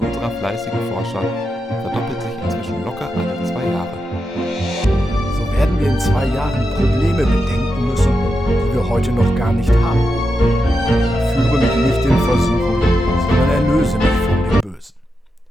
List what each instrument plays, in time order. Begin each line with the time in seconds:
Already playing: ambient pad A#3 C#5, grand piano A#5
0.00 cello section A#2, synth pluck A#3, viola section A#3 C#4, violin section F4 A#4 F5, ambient pad F4 A#4, taiko
0.23 cello section A#2, viola section A#3 C#4, synth pluck C#4, violin section F4 A#4
0.72 cello section A#2, synth pluck A#3, viola section A#3 C#4, violin section F4 A#4
0.97 cello section A#2, viola section A#3 C#4, synth pluck C#4, violin section F4 A#4 A#5
1.21 cello section A#2, synth pluck A#3, viola section A#3 C#4, violin section F4 A#4
1.35 violin section A5
1.47 violin section G5
1.70 cello section A#2, viola section A#3 C#4, synth pluck C#4, violin section C#4 F4
1.94 cello section A#2, synth pluck A#3, viola section A#3 C#4, violin section F4 A#4
2.18 cello section A#2, viola section A#3 C#4, violin section F4 A#4, synth pluck A#4
2.41 cello section F2, synth pluck F3, viola section A3 C4, ambient pad C4 A4 C5, violin section F4 C5 F5, reverse cymbal
2.67 cello section F2, synth pluck A3, viola section A3 C4, violin section F4 C5, grand piano A4 A5
2.91 grand piano G5
3.14 cello section F2, synth pluck F3, viola section A3 C4, violin section F4 C5
3.39 cello section F2, synth pluck A3, viola section A3 C4, violin section F4 C5
3.62 cello section F2, synth pluck F3, viola section A3 C4, violin section F4 C5
4.11 cello section F2, viola section A3 C4, synth pluck A3, violin section C4 A4
4.35 cello section F2, synth pluck F3, viola section A3 C4, violin section F4 C5
4.59 cello section F2, viola section A3 C4, violin section F4 C5, synth pluck F4
4.83 sub bass G1, double bass section G1, cello section G2, synth pluck G3, ambient pad A#3 D4 G4 D5, viola section A#3 G4, grand piano G4 G5, violin section D5 D6, taiko, impact
5.08 double bass section G1, cello section G2, viola section A#3 G4, synth pluck A#3
5.56 double bass section G1, cello section G2, synth pluck G3, viola section A#3 G4, taiko
5.81 double bass section G1, cello section G2, viola section A#3 G4, synth pluck A#3, french horn section A#4, violin section G5 G6
6.05 double bass section G1, cello section G2, synth pluck G3, viola section A#3 G4, taiko
6.17 violin section F5 F6
6.29 french horn section A4, violin section E5 E6
6.54 double bass section G1, cello section G2, viola section G3 D4, synth pluck A#3
6.77 double bass section G1, cello section G2, synth pluck G3, viola section A#3 G4, french horn section G4, taiko
7.01 double bass section G1, cello section G2, viola section A#3 G4, synth pluck G4
7.25 sub bass F#1, double bass section F#1, cello section F#2, synth pluck F#3, ambient pad F#3 A#3 F#5, viola section A#3 A#4, french horn section A#4, violin section D#5 D#6, taiko
7.50 double bass section F#1, cello section F#2, synth pluck A#3, viola section A#3 A#4
7.74 french horn section G#4, violin section C#5 C#6
7.98 double bass section F#1, cello section F#2, synth pluck F#3, viola section A#3 A#4, grand piano G#4 G#5, taiko
8.23 double bass section F#1, cello section F#2, synth pluck A#3, viola section A#3 A#4, taiko low
8.46 double bass section F#1, cello section F#2, synth pluck F#3, viola section A#3 A#4, taiko
8.71 french horn section F#4
8.95 double bass section F#1, cello section F#2, viola section F#3 F#4, synth pluck A#3
9.19 double bass section F#1, cello section F#2, synth pluck F#3, viola section A#3 A#4, taiko
9.43 double bass section F#1, cello section F#2, viola section A#3 A#4, synth pluck F#4
9.67 sub bass A#1, double bass section A#1, cello section A#2, ambient pad F3 C#5, synth pluck A#3, viola section A#3 A#4, french horn section F4, violin section C#5 C#6, taiko
9.92 double bass section A#1, cello section A#2, viola section A#3 A#4, synth pluck C#4, grand piano A4 A5
10.17 french horn section A#3
10.41 double bass section A#1, cello section A#2, synth pluck A#3, viola section A#3 A#4, taiko
10.64 double bass section A#1, cello section A#2, viola section A#3 A#4, synth pluck C#4, violin section G5 G6, taiko low
10.88 double bass section A#1, cello section A#2, viola section A#3 A#4, synth pluck A#3, taiko
11.01 violin section F5 F6
11.13 violin section E5 E6
11.37 double bass section A#1, cello section A#2, viola section F3 F4, synth pluck C#4
11.61 double bass section A#1, cello section A#2, synth pluck A#3, viola section A#3 A#4, french horn section G4, taiko
11.86 double bass section A#1, cello section A#2, viola section A#3 A#4, synth pluck A#4
12.10 sub bass F1, double bass section F1, cello section F2, synth pluck F3, ambient pad A3 C4 C5 F5, viola section C4 A4, french horn section F4, violin section D5 D6, grand piano A#5, taiko
12.34 double bass section F1, cello section F2, synth pluck A3, viola section C4 A4
12.58 violin section C5 C6
12.82 double bass section F1, cello section F2, synth pluck F3, viola section C4 A4, taiko
13.07 double bass section F1, cello section F2, synth pluck A3, french horn section A3, viola section C4 A4, grand piano C5 C6, taiko low
13.31 double bass section F1, cello section F2, synth pluck F3, viola section C4 A4, taiko
13.56 french horn section C5
13.79 double bass section F1, cello section F2, viola section A3 F4, synth pluck A3
14.03 double bass section F1, cello section F2, synth pluck F3, viola section C4 A4, french horn section A4, taiko
14.27 double bass section F1, cello section F2, viola section C4 A4, synth pluck F4
14.51 sub bass G1, double bass section G1, cello section G2, synth pluck G3, ambient pad G3 A#3 A#4 D5, viola section A#3 A#4, french horn section G4, violin section D5 D6, taiko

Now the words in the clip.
unserer fleißigen Forscher verdoppelt sich inzwischen locker alle zwei Jahre. So werden wir in zwei Jahren Probleme bedenken müssen, die wir heute noch gar nicht haben. Und führe mich nicht in Versuchung, sondern erlöse mich von dem Bösen.